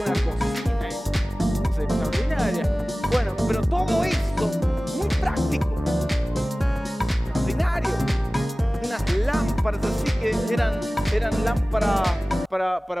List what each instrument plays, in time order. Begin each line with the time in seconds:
Already playing: analog synth pad G#3 G#5 A#5, tenor saxophone G#4
0.06 synth stab C#3 G#3 C4, closed hi-hat, high conga, shaker
0.16 analog synth bass A#1, kick, clap, closed hi-hat, high bongo, shaker
0.31 shaker
0.40 synth stab C#3 G#3 A#3, tenor saxophone G#4, open hi-hat, high woodblock
0.56 clap, closed hi-hat, shaker
0.65 analog synth bass G1, analog synth pad G3 D4 D5, tenor saxophone A#3, kick, closed hi-hat, shaker
0.81 high bongo, low conga, shaker
0.90 open hi-hat, high conga
1.05 analog synth bass G1, closed hi-hat, low conga, shaker
1.15 kick, clap, closed hi-hat, high bongo, shaker
1.30 shaker
1.40 analog synth bass G1, synth stab F3 A3 A#3, open hi-hat, low conga
1.55 closed hi-hat, high conga, shaker
1.65 kick, closed hi-hat, high bongo, high woodblock, shaker
1.80 analog synth bass G1, shaker
1.89 synth stab F3 A3 A#3, tenor saxophone C4, open hi-hat
2.04 closed hi-hat, high bongo, high conga, shaker
2.14 analog synth bass G1, kick, clap, closed hi-hat, shaker
2.30 shaker
2.38 synth stab F3 A3 A#3, tenor saxophone A#3, open hi-hat
2.54 closed hi-hat, high bongo, shaker
2.64 analog synth bass G1, tenor saxophone D4, kick, closed hi-hat, shaker
2.79 low conga, shaker
2.88 open hi-hat, high bongo, high conga
3.03 analog synth bass G1, open hi-hat, low conga, high woodblock, shaker
3.13 kick, clap, closed hi-hat, shaker
3.29 shaker
3.38 analog synth bass G1, synth stab F3 A3 A#3, open hi-hat, high bongo, low conga
3.53 closed hi-hat, high conga, shaker
3.63 kick, closed hi-hat, shaker
3.78 analog synth bass G1, high bongo, shaker
3.87 synth stab F3 A3 A#3, tenor saxophone E4, open hi-hat
4.03 closed hi-hat, high conga, shaker
4.12 analog synth bass G1, kick, clap, closed hi-hat, shaker
4.27 high bongo, shaker
4.37 synth stab E3 F3 C4, tenor saxophone D4, open hi-hat, high woodblock
4.52 closed hi-hat, shaker
4.62 analog synth bass D2, analog synth pad A3 C5 D5, tenor saxophone C4, kick, closed hi-hat, high bongo, shaker
4.77 low conga, shaker
4.87 open hi-hat, high conga
5.01 analog synth bass D2, closed hi-hat, low conga, shaker
5.11 kick, clap, closed hi-hat, high bongo, shaker
5.27 shaker
5.36 analog synth bass D2, synth stab E3 F3 C4, open hi-hat, low conga
5.51 closed hi-hat, high bongo, high conga, shaker
5.61 kick, closed hi-hat, high woodblock, shaker
5.76 analog synth bass D2, shaker
5.86 synth stab E3 F3 B3, tenor saxophone D4, open hi-hat
6.01 closed hi-hat, high bongo, high conga, shaker
6.11 analog synth bass A#1, kick, clap, closed hi-hat, shaker
6.26 shaker
6.35 synth stab C#3 G#3 C5, analog synth pad G#3 A#5, tenor saxophone C4, open hi-hat, high bongo
6.51 closed hi-hat, shaker
6.61 analog synth bass A#1, tenor saxophone C#4, kick, closed hi-hat, shaker
6.76 low conga, shaker
6.85 open hi-hat, high bongo, high conga
7.00 analog synth bass A#1, open hi-hat, low conga, high woodblock, shaker
7.10 kick, clap, closed hi-hat, shaker
7.25 high bongo, shaker
7.35 analog synth bass A#1, synth stab C#3 G#3 C4, open hi-hat, low conga
7.50 closed hi-hat, high conga, shaker
7.60 kick, closed hi-hat, shaker
7.75 analog synth bass A#1, high bongo, shaker
7.85 tenor saxophone G4, open hi-hat, high woodblock
7.99 synth stab C#3 G#3 C4, closed hi-hat, high conga, shaker
8.09 analog synth bass A#1, kick, clap, closed hi-hat, high bongo, shaker
8.25 shaker
8.34 synth stab C#3 G#3 A#3, tenor saxophone G#4, open hi-hat, high woodblock
8.49 closed hi-hat, shaker
8.59 analog synth bass G1, analog synth pad G3 D4 D5, tenor saxophone A#3, kick, closed hi-hat, shaker
8.74 high bongo, low conga, shaker
8.84 open hi-hat, high conga
8.99 analog synth bass G1, closed hi-hat, low conga, shaker
9.08 kick, clap, closed hi-hat, high bongo, shaker
9.24 shaker
9.33 analog synth bass G1, synth stab F3 A3 A#3, open hi-hat, low conga
9.48 closed hi-hat, high conga, shaker
9.58 kick, closed hi-hat, high bongo, high woodblock, shaker
9.73 analog synth bass G1, shaker
9.83 synth stab F3 A3 A#3, tenor saxophone C4, open hi-hat
9.97 closed hi-hat, high bongo, high conga, shaker
10.07 analog synth bass G1, kick, clap, closed hi-hat, shaker
10.23 shaker
10.32 synth stab F3 A3 A#3, tenor saxophone A#3, open hi-hat
10.47 closed hi-hat, high bongo, shaker
10.57 analog synth bass G1, tenor saxophone D4, kick, closed hi-hat, shaker
10.73 low conga, shaker
10.82 open hi-hat, high bongo, high conga
10.97 analog synth bass G1, open hi-hat, low conga, high woodblock, shaker
11.07 kick, clap, closed hi-hat, shaker
11.22 shaker
11.31 analog synth bass G1, synth stab F3 A3 A#3, open hi-hat, high bongo, low conga
11.46 closed hi-hat, high conga, shaker
11.56 kick, closed hi-hat, shaker
11.71 analog synth bass G1, high bongo, shaker
11.81 synth stab F3 A3 A#3, tenor saxophone E4, open hi-hat
11.96 closed hi-hat, high conga, shaker
12.06 analog synth bass G1, kick, clap, closed hi-hat, shaker
12.21 high bongo, shaker
12.30 synth stab E3 F3 C4, tenor saxophone D4, open hi-hat, high woodblock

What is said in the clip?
una cocina y cosa extraordinaria. Bueno, pero todo eso muy práctico extraordinario. Unas lámparas así que eran, eran lámparas para,